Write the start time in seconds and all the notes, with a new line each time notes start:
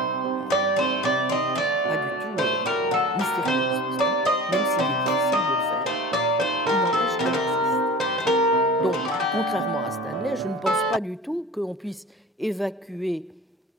Already playing: C3 G3 C4 D#4 G4 C5
0.24 C4 D#4 G4
0.50 G2 G3 D5
0.76 A3 C4 D#4 G4 C5
1.03 C3 G3 D5
1.29 C4 D#4 G4 D#5
1.55 D3 A3 D5
1.85 A3 D4 F#4
2.11 A3 D4 F#4
2.37 A2 A3 C5
2.64 G3 A3 D4 F#4 A#4
2.91 D3 F#3 A4
3.18 G3 A3 D4 F#4 A#4
3.44 C3 G3 C5
3.70 C4 D#4 G4
3.97 A#3 C4 D#4 G4 D5
4.23 G2 C4 D#5
4.50 A#3 C4 D#4 G4 D5
4.78 C3 G3 C5
5.06 A#3 C4 D#4 G4 D5
5.32 D#3 A#3 D#5
5.58 A#3 D#4 G4
5.85 A3 A#3 D#4 G4 C5
6.12 A#2 A#3 D5
6.39 A3 A#3 D#4 G4 C5
6.65 D#3 G3 A#4
6.85 G3 A#4
6.92 F3 A#3 D#4 G4 A4
7.19 C3 G3 A#4
7.26 A3 C5
7.33 G3 A#4
7.46 C4 D#4 G4
7.72 C4 D#4 G4
8.00 G2 G3 C5
8.18 A3 C5
8.25 G3 C4 D#4 G4 A#4
8.52 C3
8.80 C4 D#4 G4
8.93 A3 C5
9.05 D3 G4
9.11 F#3 A4
9.20 D3 G4
9.33 A3 D4 F#5
9.59 A3 D4 F#5
9.86 A2
10.12 A3 D4 F#4
10.39 D3
10.66 F3 A3 D4 F#4 A4
10.93 C3 D#3 G4